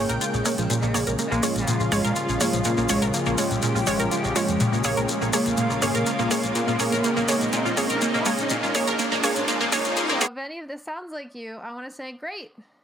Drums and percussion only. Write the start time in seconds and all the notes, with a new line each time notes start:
0.09 closed hi-hat, shekere
0.21 closed hi-hat, shekere
0.34 shekere
0.46 open hi-hat, shekere
0.58 closed hi-hat, shekere
0.70 closed hi-hat, shekere
0.82 shekere
0.94 open hi-hat, shekere
1.07 closed hi-hat, shekere
1.19 closed hi-hat, shekere
1.32 shekere
1.43 open hi-hat, shekere
1.56 closed hi-hat, shekere
1.67 closed hi-hat, shekere
1.80 shekere
1.92 open hi-hat, shekere
2.05 closed hi-hat, shekere
2.16 closed hi-hat, shekere
2.29 shekere
2.41 open hi-hat, shekere
2.53 closed hi-hat, shekere
2.64 closed hi-hat, shekere
2.77 shekere
2.89 open hi-hat, shekere
3.02 closed hi-hat, shekere
3.14 closed hi-hat, shekere
3.26 shekere
3.38 open hi-hat, shekere
3.51 closed hi-hat, shekere
3.62 closed hi-hat, shekere
3.76 shekere
3.87 open hi-hat, shekere
3.99 closed hi-hat, shekere
4.11 closed hi-hat, shekere
4.24 shekere
4.36 open hi-hat, shekere
4.48 closed hi-hat, shekere
4.60 closed hi-hat, shekere
4.73 shekere
4.84 open hi-hat, shekere
4.97 closed hi-hat, shekere
5.08 closed hi-hat, shekere
5.22 shekere
5.33 open hi-hat, shekere
5.46 closed hi-hat, shekere
5.57 closed hi-hat, shekere
5.70 shekere
5.82 open hi-hat, shekere
5.95 closed hi-hat, shekere
6.06 closed hi-hat, shekere
6.19 shekere
6.31 open hi-hat, shekere
6.44 closed hi-hat, shekere
6.55 closed hi-hat, shekere
6.68 shekere
6.80 open hi-hat, shekere
6.92 closed hi-hat, shekere
7.04 closed hi-hat, shekere
7.17 shekere
7.28 open hi-hat, shekere
7.41 closed hi-hat, shekere
7.53 closed hi-hat, shekere
7.66 shekere
7.77 open hi-hat, shekere
7.89 closed hi-hat, shekere
8.01 closed hi-hat, shekere
8.14 shekere
8.26 open hi-hat, shekere
8.39 closed hi-hat, shekere
8.49 closed hi-hat, shekere
8.63 shekere
8.75 open hi-hat, shekere
8.87 closed hi-hat, shekere
8.99 closed hi-hat, shekere
9.13 shekere
9.24 open hi-hat, shekere
9.36 closed hi-hat, shekere
9.48 closed hi-hat, shekere
9.61 shekere
9.72 open hi-hat, shekere
9.85 closed hi-hat, shekere
9.97 closed hi-hat, shekere
10.09 shekere
10.21 open hi-hat, shekere